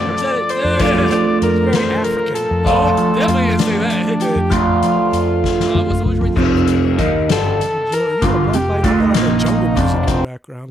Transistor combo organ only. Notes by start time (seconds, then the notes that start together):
Already playing: D5
0.50 C5
0.81 D5
1.43 A#4
1.75 C5
2.04 A#4
2.35 A4
3.29 F4
3.59 D4
4.22 G4
4.53 F4
7.32 A4
7.93 A#4
8.24 F4
8.55 G4
8.84 F4
9.00 D#4
9.77 D4
10.07 C4